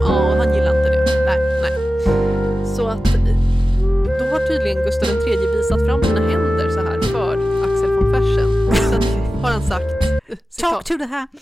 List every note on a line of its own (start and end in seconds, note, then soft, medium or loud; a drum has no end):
0.00 0.11 G4 soft
0.00 0.12 A#4 medium
0.05 2.01 D2 medium
0.05 2.04 F#3 medium
0.05 2.05 C4 soft
0.05 2.06 D4 soft
0.05 brush sweep soft
0.09 2.06 F#4 medium
0.09 1.78 C5 medium
1.06 brush sweep soft
1.06 snare soft
1.06 hi-hat pedal medium
1.77 3.06 A#4 medium
2.05 3.01 G1 medium
2.05 6.03 D3 soft
2.05 6.03 G3 soft
2.05 6.03 C4 soft
2.05 6.03 F4 soft
2.05 6.03 A#4 medium
2.05 brush sweep soft
3.05 4.00 F1 medium
3.05 brush sweep soft
3.05 snare soft
3.05 hi-hat pedal soft
3.74 4.09 G4 medium
4.04 5.66 D2 medium
4.04 4.73 C5 loud
4.04 brush sweep soft
4.75 5.08 C5 medium
5.03 5.72 A#4 medium
5.03 brush sweep soft
5.03 snare soft
5.03 hi-hat pedal soft
5.70 6.00 D2 medium
5.74 6.08 A#4 medium
6.02 6.98 E2 medium
6.02 8.01 E3 soft
6.02 8.01 A3 soft
6.02 8.02 D4 soft
6.02 8.02 G4 soft
6.02 8.02 C5 medium
6.02 brush sweep soft
6.02 snare soft
6.06 7.08 A4 medium
7.02 7.98 A#1 medium
7.02 brush sweep soft
7.02 snare soft
7.02 hi-hat pedal medium
7.06 9.34 G4 medium
8.01 9.30 A1 medium
8.01 brush sweep soft
8.67 10.00 G3 soft
8.67 10.01 A#3 soft
8.67 10.01 C#4 soft
8.67 10.02 E4 soft
8.72 10.03 A4 medium
9.01 brush sweep soft
9.01 snare soft
9.01 hi-hat pedal soft
9.34 9.65 C#2 medium
9.67 9.98 D#2 medium
9.72 10.20 C5 medium
10.01 10.20 D2 medium
10.01 brush sweep soft
10.01 snare soft